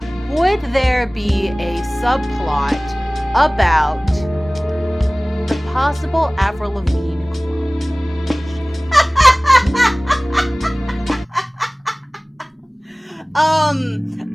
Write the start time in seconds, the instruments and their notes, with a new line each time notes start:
Already playing: analog synth bass A#1, string section D3 A#3 F4, fm electric piano G3 C4 D4 F4 A#4, soft synth lead F5
0.37 closed hi-hat
0.84 analog synth bass A1, kick, closed hi-hat
1.25 fm electric piano G#3 C4
1.29 analog synth bass A#1, string section G#3 C4 G#4, fm electric piano D4, soft synth lead G#5, kick, closed hi-hat
1.34 fm electric piano F4 G#4
1.76 closed hi-hat
2.23 closed hi-hat
2.68 soft synth lead G5, snare, closed hi-hat
3.15 closed hi-hat
3.62 kick, closed hi-hat
4.04 fm electric piano G3 A#3, closed hi-hat
4.08 analog synth bass D#2, fm electric piano D3, string section G3 F4 A4, soft synth lead D#5, kick
4.12 fm electric piano F4 G#4
4.22 fm electric piano A4
4.55 closed hi-hat
5.01 analog synth bass D2, kick, closed hi-hat
5.48 snare, closed hi-hat
5.95 closed hi-hat
6.42 analog synth bass C2, kick, closed hi-hat
6.83 string section C3 F3 E4, fm electric piano F3 C4
6.87 analog synth bass D2, fm electric piano D4, kick, closed hi-hat
6.92 fm electric piano E4 A4
7.34 closed hi-hat
7.81 closed hi-hat
8.27 snare, closed hi-hat
8.74 closed hi-hat
9.21 kick, closed hi-hat
9.62 fm electric piano G3 C4
9.66 analog synth bass C2, string section D3 A#3 F4, fm electric piano D4, kick, closed hi-hat
9.71 fm electric piano F4 A#4
10.14 closed hi-hat
10.60 analog synth bass A#1, closed hi-hat
11.06 snare, closed hi-hat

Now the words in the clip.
Would there be a subplot about the possible Avril Lavigne clone issue? um.